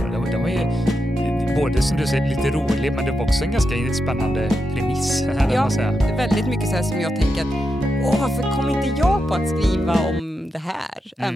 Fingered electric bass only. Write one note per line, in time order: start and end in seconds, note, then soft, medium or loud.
0.00 0.52 A#1 loud
0.56 1.73 A#1 medium
1.77 2.34 C#2 medium
2.38 3.55 C#2 medium
3.58 4.15 F#1 medium
4.19 5.36 F#1 medium
5.40 5.97 G#1 loud
6.00 6.29 G#1 medium
6.31 6.88 G#1 loud
7.22 7.79 C#2 loud
7.81 8.99 C#2 medium
9.03 9.60 D#2 loud
9.63 10.20 D#2 loud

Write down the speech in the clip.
Nu. Den, den var ju både som du säger lite rolig men det var också en ganska spännande premiss. Eller Ja. säger. Väldigt mycket så här som jag tänker att Åh, varför kom inte jag på att skriva om det här Mm.